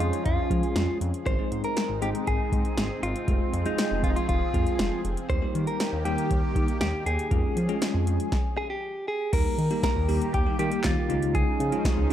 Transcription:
Already playing: analog synth pad F3 C#4 G#4, tine electric piano G#3 C#4 F4 G#4
0.00 analog synth bass F2, clean electric guitar F4, closed hi-hat
0.13 closed hi-hat
0.26 analog synth bass F2, clean electric guitar F4, kick, closed hi-hat
0.51 analog synth bass F3, tine electric piano G#3 C#4 F4 G#4, kick, closed hi-hat
0.63 closed hi-hat
0.76 analog synth bass F2, snare, closed hi-hat
1.01 analog synth bass F2, closed hi-hat
1.14 closed hi-hat
1.26 analog synth bass G#1, analog synth pad G#3 C4 D#4, tine electric piano G#3 C4 D#4 G#4, clean electric guitar C5, kick, closed hi-hat
1.39 tine electric piano G#3 C4 D#4 G#4
1.51 analog synth bass G#2, closed hi-hat
1.64 clean electric guitar A#4, closed hi-hat
1.77 snare, closed hi-hat
1.89 analog synth bass G#1
2.02 analog synth bass G#1, tine electric piano G#3 C4 D#4 G#4, clean electric guitar G4, closed hi-hat
2.15 closed hi-hat
2.27 analog synth bass G#1, clean electric guitar G#4, kick, closed hi-hat
2.52 analog synth bass G#2, kick, closed hi-hat
2.65 closed hi-hat
2.77 analog synth bass G#1, snare, closed hi-hat
3.03 analog synth bass G#1, clean electric guitar F4, closed hi-hat
3.16 closed hi-hat
3.28 analog synth bass F1, analog synth pad F3 G#4, tine electric piano G#3 C4 F4 G#4, kick, closed hi-hat
3.53 analog synth bass F2, closed hi-hat
3.66 tine electric piano G#3 C4 F4 G#4, clean electric guitar D#4, closed hi-hat
3.78 snare, closed hi-hat
3.91 analog synth bass F1
4.03 analog synth bass F1, clean electric guitar F4, kick, closed hi-hat
4.10 clean electric guitar D#4
4.16 clean electric guitar F4, closed hi-hat
4.29 analog synth bass F1, clean electric guitar F4, kick, closed hi-hat
4.54 analog synth bass F2, tine electric piano G#3 C4 F4 G#4, kick, closed hi-hat
4.67 closed hi-hat
4.79 analog synth bass F1, snare, closed hi-hat
5.04 analog synth bass F1, closed hi-hat
5.17 closed hi-hat
5.30 analog synth bass D#2, analog synth pad D#3 A#3 G4, tine electric piano G3 A#3 D#4 G4, clean electric guitar C5, kick, closed hi-hat
5.42 tine electric piano G3 A#3 D#4 G4
5.55 analog synth bass D#3, closed hi-hat
5.67 clean electric guitar A#4, closed hi-hat
5.80 snare, closed hi-hat
5.93 analog synth bass D#2
6.05 analog synth bass D#2, tine electric piano G3 A#3 D#4 G4, clean electric guitar G4, closed hi-hat
6.18 closed hi-hat
6.31 analog synth bass D#2, kick, closed hi-hat
6.56 analog synth bass D#3, kick, closed hi-hat
6.68 closed hi-hat
6.81 analog synth bass D#2, clean electric guitar G4, snare, closed hi-hat
7.06 analog synth bass D#2, clean electric guitar G#4, closed hi-hat
7.19 closed hi-hat
7.31 analog synth bass F2, analog synth pad F3 C#4 G#4, tine electric piano G#3 C#4 F4 G#4, kick, closed hi-hat
7.57 analog synth bass F3, closed hi-hat
7.69 tine electric piano G#3 C#4 F4 G#4, closed hi-hat
7.82 snare, closed hi-hat
7.94 analog synth bass F2
8.07 analog synth bass F2, closed hi-hat
8.20 closed hi-hat
8.32 kick, snare
8.57 clean electric guitar G#4
8.70 clean electric guitar G4
9.08 clean electric guitar G#4
9.33 analog synth bass D#2, analog synth pad D#3 A#3 G4, tine electric piano G3 A#3 D#4 G4, clean electric guitar A#4, kick, closed hi-hat, crash
9.58 analog synth bass D#3, closed hi-hat
9.71 tine electric piano G3 A#3 D#4 G4, closed hi-hat
9.83 clean electric guitar A#4, kick, snare, closed hi-hat
9.96 analog synth bass D#2
10.09 analog synth bass D#2, tine electric piano G3 A#3 D#4 G4, open hi-hat
10.22 closed hi-hat
10.34 analog synth bass D#2, clean electric guitar G4, kick, closed hi-hat
10.46 tine electric piano G3 A#3 D#4 G4
10.59 analog synth bass D#3, tine electric piano G3 A#3 D#4 G4, clean electric guitar G4, closed hi-hat
10.72 closed hi-hat
10.84 analog synth bass D#2, clean electric guitar F4, kick, snare, clap, closed hi-hat
11.09 analog synth bass C#2, analog synth pad F3 C#4 D#4, tine electric piano G#3 C#4 D#4 F4, closed hi-hat
11.22 closed hi-hat
11.35 clean electric guitar G#4, kick, closed hi-hat
11.60 analog synth bass C#3, closed hi-hat
11.72 tine electric piano G#3 C#4 D#4 F4, closed hi-hat
11.85 kick, snare, closed hi-hat
11.98 analog synth bass C#2

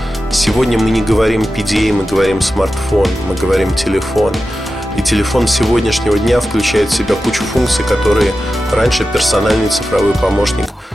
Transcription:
Already playing: analog synth bass E1, analog synth pad B2 E3 G3 D4 G4, analog polysynth E3 B3 E4 G4 E5
0.15 closed hi-hat
0.31 snare, closed hi-hat
0.47 kick, snare, closed hi-hat
0.63 closed hi-hat
0.79 analog polysynth E3 B3 E4 G4 E5, closed hi-hat
0.95 closed hi-hat
1.11 kick, closed hi-hat
1.28 closed hi-hat
1.44 closed hi-hat
1.60 closed hi-hat
1.76 kick, snare, closed hi-hat
1.92 closed hi-hat
2.08 analog polysynth B3 E4 G4 D5, closed hi-hat
2.24 closed hi-hat
2.40 analog synth bass C2, analog polysynth C3 C4 E4 G4 E5, analog synth pad C3 E3 G3 E4 G4, kick, closed hi-hat
2.57 closed hi-hat
2.73 closed hi-hat
2.89 closed hi-hat
3.05 kick, snare, closed hi-hat
3.21 closed hi-hat
3.37 analog polysynth C3 C4 E4 G4 E5, closed hi-hat
3.53 closed hi-hat
3.69 kick, closed hi-hat
3.86 closed hi-hat
4.02 closed hi-hat
4.18 closed hi-hat
4.34 kick, snare, closed hi-hat
4.50 closed hi-hat
4.66 closed hi-hat
4.82 closed hi-hat
4.99 analog synth bass C2, analog polysynth C3 C4 E4 G4 E5, kick, closed hi-hat
5.15 closed hi-hat
5.31 closed hi-hat
5.47 snare, closed hi-hat
5.63 kick, snare, closed hi-hat
5.79 closed hi-hat
5.95 analog polysynth C3 C4 E4 G4 E5, closed hi-hat
6.11 closed hi-hat
6.27 kick, snare, closed hi-hat
6.44 snare, closed hi-hat
6.60 closed hi-hat
6.76 snare, closed hi-hat
6.92 analog polysynth C3 C4 E4 G4 G5, kick, snare, closed hi-hat
7.08 snare, closed hi-hat
7.24 snare, closed hi-hat
7.41 snare, closed hi-hat
7.57 analog synth bass B1, analog polysynth B2 B3 D4 F#4 D5, analog synth pad B2 D3 F#3 D4 F#4, tenor saxophone B4, string machine B5, kick, closed hi-hat, crash
7.73 closed hi-hat
7.89 closed hi-hat
8.05 closed hi-hat
8.21 kick, snare, closed hi-hat
8.37 closed hi-hat
8.53 analog polysynth B2 B3 D4 F#4 D5, tenor saxophone A4, string machine A5, open hi-hat
8.69 closed hi-hat
8.86 tenor saxophone F#4, string machine F#5, kick, closed hi-hat
9.02 closed hi-hat
9.18 tenor saxophone E4, string machine E5, closed hi-hat
9.34 closed hi-hat
9.50 kick, snare, closed hi-hat
9.66 closed hi-hat
9.82 tenor saxophone F#4, string machine F#5, open hi-hat
9.98 closed hi-hat
10.15 analog synth bass B1, analog polysynth B2 B3 D4 F#4 D5, analog synth pad E4, kick, closed hi-hat
10.31 closed hi-hat
10.47 tenor saxophone F#4, string machine F#5, closed hi-hat

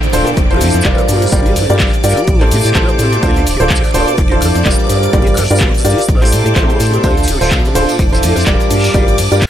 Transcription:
Already playing: ambient pad D4 C5 D5 A5, string machine D5 D6, downlifter
0.03 closed hi-hat, shaker
0.13 fm bass D1, upright piano D4 F4 A4 C5, closed hi-hat, open hi-hat, shaker
0.27 closed hi-hat, shaker
0.37 fm bass F1, kick, closed hi-hat, shaker
0.51 upright piano F3 E4 F4 A4 C5, closed hi-hat
0.61 fm bass F2, closed hi-hat, open hi-hat, shaker
0.74 fm bass F2, snare, closed hi-hat, shaker
0.84 fm bass F1, upright piano G3 F4 G4 A#4 D5, kick, snare, clap, closed hi-hat, shaker
0.98 snare, closed hi-hat, shaker
1.08 fm bass G2, ambient pad G4, closed hi-hat, open hi-hat, shaker
1.22 ambient pad D5, closed hi-hat, shaker
1.32 fm bass G1, upright piano G3 F4 G4 A#4 D5, kick, closed hi-hat, shaker
1.46 closed hi-hat, shaker
1.56 fm bass G2, snare, closed hi-hat, open hi-hat, shaker
1.70 fm bass G2, upright piano G3 F4 G4 A#4 D5, closed hi-hat, shaker
1.80 fm bass G1, kick, snare, clap, closed hi-hat, shaker
1.93 closed hi-hat, shaker
2.04 fm bass G2, upright piano F4 G4 A#4 D5, closed hi-hat, open hi-hat, shaker
2.17 closed hi-hat, shaker
2.28 fm bass A1, kick, closed hi-hat, shaker
2.41 upright piano A3 E4 G4 A4 C5, clap, closed hi-hat
2.51 fm bass A2, ambient pad C5, closed hi-hat, open hi-hat, shaker
2.65 fm bass A2, closed hi-hat, shaker
2.71 ambient pad E5 A5, clap
2.75 fm bass A1, upright piano A3 E4 G4 A4 C5, kick, snare, closed hi-hat, shaker
2.89 closed hi-hat, shaker
2.99 fm bass A2, closed hi-hat, open hi-hat, shaker
3.13 closed hi-hat, shaker
3.23 fm bass D2, upright piano D3 D4 F4 A4 C5, ambient pad D4, kick, closed hi-hat, shaker
3.36 snare, closed hi-hat, shaker
3.41 ambient pad D5
3.47 fm bass D1, closed hi-hat, open hi-hat, shaker
3.60 fm bass D1, upright piano D3 D4 F4 A4 C5, closed hi-hat, shaker
3.70 fm bass D2, kick, snare, clap, closed hi-hat, shaker
3.84 closed hi-hat, shaker
3.94 fm bass D1, upright piano D4 F4 A4 C5, closed hi-hat, open hi-hat, shaker
4.08 closed hi-hat, shaker
4.18 fm bass F1, kick, closed hi-hat, shaker
4.32 upright piano F3 E4 F4 A4 C5, closed hi-hat
4.42 fm bass F2, closed hi-hat, open hi-hat, shaker
4.55 fm bass F2, snare, closed hi-hat, shaker
4.65 fm bass F1, upright piano G3 F4 G4 A#4 D5, kick, snare, clap, closed hi-hat, shaker
4.79 snare, closed hi-hat, shaker
4.89 fm bass G2, ambient pad G4, closed hi-hat, open hi-hat, shaker
5.03 closed hi-hat, shaker
5.12 fm bass G1, upright piano G3 F4 G4 A#4 D5, ambient pad D5, kick, closed hi-hat, shaker
5.21 ambient pad F5
5.27 closed hi-hat, shaker
5.37 fm bass G2, snare, closed hi-hat, open hi-hat, shaker
5.51 fm bass G2, upright piano G3 F4 G4 A#4 D5, closed hi-hat, shaker
5.60 fm bass G1, kick, snare, clap, closed hi-hat, shaker
5.74 closed hi-hat, shaker
5.85 fm bass G2, upright piano F4 G4 A#4 D5, closed hi-hat, open hi-hat, shaker
5.98 closed hi-hat, shaker
6.08 fm bass A1, kick, closed hi-hat, shaker
6.18 upright piano A3 E4 G4 A4 C5, ambient pad C5, clap, closed hi-hat
6.22 ambient pad A5, closed hi-hat, shaker
6.32 fm bass A2, closed hi-hat, open hi-hat, shaker
6.46 fm bass A2, closed hi-hat, shaker
6.50 ambient pad E5
6.56 fm bass A1, upright piano A3 E4 G4 A4 C5, kick, snare, clap, closed hi-hat, shaker
6.70 closed hi-hat, shaker
6.80 fm bass A2, closed hi-hat, open hi-hat, shaker
6.94 closed hi-hat, shaker
7.03 fm bass D2, upright piano D3 D4 F4 A4 C5, ambient pad D4, string machine D5 D6, kick, closed hi-hat, tambourine, shaker
7.17 ambient pad D5, snare, closed hi-hat, tambourine, shaker
7.28 fm bass D1, closed hi-hat, open hi-hat, ride, shaker
7.41 fm bass D1, upright piano D3 D4 F4 A4 C5, closed hi-hat, tambourine, shaker
7.51 fm bass D2, kick, snare, clap, closed hi-hat, tambourine, shaker
7.65 closed hi-hat, tambourine, shaker
7.75 fm bass D1, upright piano D4 F4 A4 C5, closed hi-hat, open hi-hat, ride, shaker
7.89 closed hi-hat, tambourine, shaker
7.99 fm bass F1, kick, closed hi-hat, tambourine, shaker
8.12 upright piano F3 E4 F4 A4 C5, closed hi-hat, tambourine
8.23 fm bass F2, closed hi-hat, open hi-hat, ride, shaker
8.36 fm bass F2, snare, closed hi-hat, tambourine, shaker
8.46 fm bass F1, upright piano G3 F4 G4 A#4 D5, kick, snare, clap, closed hi-hat, tambourine, shaker
8.60 snare, closed hi-hat, tambourine, shaker
8.70 fm bass G2, ambient pad G4, closed hi-hat, open hi-hat, ride, shaker
8.83 ambient pad A#5, closed hi-hat, tambourine, shaker
8.91 fm bass G1, upright piano G3 F4 G4 A#4 D5, ambient pad F5, kick, closed hi-hat, tambourine, shaker
8.99 ambient pad D5
9.08 closed hi-hat, tambourine, shaker
9.18 fm bass G2, snare, closed hi-hat, open hi-hat, ride, shaker
9.32 fm bass G2, upright piano G3 F4 G4 A#4 D5, tambourine, shaker
9.41 fm bass G1, kick, snare, clap, closed hi-hat, tambourine, shaker

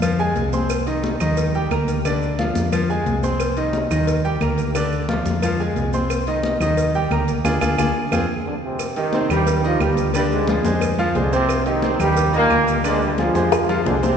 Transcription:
Already playing: fingered electric bass F2
0.02 grand piano F3 F4 F5, cowbell, high conga, claves, maracas
0.19 grand piano G#3 G#4 G#5, high conga, maracas
0.36 fingered electric bass C2, cowbell, high conga, maracas
0.53 grand piano C4 C5 C6, high conga, maracas
0.70 cowbell, high conga, claves, maracas
0.87 grand piano D#3 D#4 D#5, cowbell, high conga, maracas
1.03 cowbell, high conga, maracas
1.20 fingered electric bass D#2, grand piano D#3 D#4 D#5, high conga, low conga, claves, maracas
1.37 cowbell, high conga, low conga, maracas
1.54 grand piano G3 G4 G5, high conga, maracas
1.71 fingered electric bass D2, grand piano A#3 A#4 A#5, cowbell, high conga, claves, maracas
1.88 cowbell, high conga, maracas
2.05 grand piano D3 D4 D5, cowbell, high conga, claves, maracas
2.22 maracas
2.39 grand piano F3 F4 F5, cowbell, high conga, maracas
2.55 fingered electric bass F2, high conga, maracas
2.72 grand piano F3 F4 F5, cowbell, high conga, claves, maracas
2.89 grand piano G#3 G#4 G#5, high conga, maracas
3.06 fingered electric bass C2, cowbell, high conga, maracas
3.23 grand piano C4 C5 C6, high conga, maracas
3.40 cowbell, high conga, claves, maracas
3.57 grand piano D#3 D#4 D#5, cowbell, high conga, maracas
3.73 cowbell, high conga, maracas
3.91 fingered electric bass D#2, grand piano D#3 D#4 D#5, high conga, low conga, claves, maracas
4.07 cowbell, high conga, maracas
4.24 grand piano G3 G4 G5, high conga, maracas
4.41 fingered electric bass D2, grand piano A#3 A#4 A#5, cowbell, high conga, claves, maracas
4.58 cowbell, high conga, maracas
4.75 grand piano D3 D4 D5, cowbell, high conga, claves, maracas
4.92 high conga, maracas
5.09 grand piano F3 F4 F5, cowbell, high conga, maracas
5.26 fingered electric bass F2, high conga, maracas
5.42 grand piano F3 F4 F5, cowbell, high conga, claves, maracas
5.59 grand piano G#3 G#4 G#5, high conga, maracas
5.76 fingered electric bass C2, cowbell, high conga, maracas
5.93 grand piano C4 C5 C6, high conga, maracas
6.10 cowbell, high conga, claves, maracas
6.27 grand piano D#3 D#4 D#5, cowbell, high conga, maracas
6.43 cowbell, high conga, maracas
6.60 fingered electric bass D#2, grand piano D#3 D#4 D#5, high conga, low conga, claves, maracas
6.77 cowbell, high conga, maracas
6.94 grand piano G3 G4 G5, high conga, maracas
7.11 fingered electric bass D2, grand piano A#3 A#4 A#5, cowbell, high conga, claves, maracas
7.28 cowbell, high conga, maracas
7.44 fingered electric bass D2, grand piano D4 F4 G#4, cowbell, high conga, claves, maracas
7.61 fingered electric bass D2, grand piano D4 F4 G#4, cowbell, high conga, claves, maracas
7.78 fingered electric bass D2, grand piano D4 F4 G#4, cowbell, high conga, claves, maracas
8.12 fingered electric bass F2, grand piano C4 F4 G#4, cowbell, high conga, claves, maracas
8.47 trombone section D3 D4
8.64 trombone section C3 C4
8.79 cowbell, high conga, claves, maracas
8.96 grand piano D#3 D#4 G4, trombone section D#3 D#4, cowbell, high conga, maracas
9.13 grand piano C3 C4 C5, cowbell, high conga, maracas
9.30 fingered electric bass D#2, trombone section G2 G3, grand piano G3 G4 A#4, high conga, low conga, claves, maracas
9.47 cowbell, high conga, low conga, maracas
9.63 grand piano D#3 D#4 D#5, trombone section F3 F4, high conga, maracas
9.80 fingered electric bass D2, trombone section G2 G3, grand piano G3 G4 A#4, cowbell, high conga, claves, maracas
9.97 cowbell, high conga, maracas
10.14 trombone section G2 G3, grand piano D3 D4 D5, cowbell, high conga, claves, maracas
10.31 trombone section G#2 G#3, high conga, maracas
10.48 grand piano F3 F4 G#4, cowbell, high conga, maracas
10.65 fingered electric bass F2, grand piano G#3 G#4 C5, high conga, maracas
10.81 cowbell, high conga, claves, maracas
10.98 grand piano F3 F4 F5, high conga, maracas
11.15 fingered electric bass C2, trombone section D3 D4, grand piano G#3 G#4 C5, cowbell, high conga, maracas
11.32 grand piano C3 C4 C5, trombone section C3 C4, maracas
11.49 cowbell, high conga, claves, maracas
11.66 grand piano D#3 D#4 G4, trombone section D#3 D#4, cowbell, high conga, maracas
11.82 grand piano C3 C4 C5, cowbell, high conga, maracas
11.99 fingered electric bass D#2, trombone section G2 G3, grand piano G3 G4 A#4, high conga, low conga, claves, maracas
12.16 cowbell, high conga, maracas
12.33 trombone section A#2 A#3, grand piano D#3 D#4 D#5, high conga, maracas
12.50 fingered electric bass D2, grand piano G3 G4 A#4, cowbell, high conga, claves, maracas
12.67 cowbell, high conga, maracas
12.84 trombone section G#2 G#3, grand piano D3 D4 D5, cowbell, high conga, claves, maracas
13.02 trombone section G2 G3, high conga, maracas
13.18 grand piano F3 F4 G#4, trombone section F3 F4, cowbell, high conga, maracas
13.35 fingered electric bass F2, grand piano G#3 G#4 C5, high bongo, high conga, maracas
13.52 cowbell, high bongo, claves, maracas
13.69 grand piano F3 F4 F5, low bongo, high conga, maracas
13.86 fingered electric bass C2, trombone section D3 D4, grand piano G#3 G#4 C5, cowbell, low bongo, high conga, maracas
14.03 grand piano C3 C4 C5, trombone section C3 C4, low bongo, high conga, maracas

